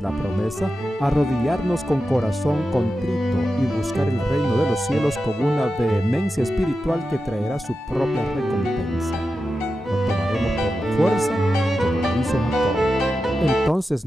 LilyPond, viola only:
\new Staff \with { instrumentName = "Viola" } { \time 2/4 \key g \major \tempo 4 = 123 d'8 fis'8 g'8 a'8 | d'2 | b8 d'8 e'8 fis'8 | b4. e'8 |
\key d \major g'8 b'4. | cis''8 b'8 a'4 | a'8 g'8 fis'8 e'8 | d'4 r4 |
fis'8 a'8 g'8 fis'8 | e'4. r8 | b'8 d''8 cis''8 b'8 | a'4. cis''8 |
\key a \dorian b'8 d''8 c''8 b'8 | a'8 c''8 b'8 a'8 | }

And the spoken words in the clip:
la promesa, arrodillarnos con corazón contrito y buscar el reino de los cielos con una vehemencia espiritual que traerá su propia recompensa. Lo tomaremos por la fuerza, como lo hizo Jacob. Entonces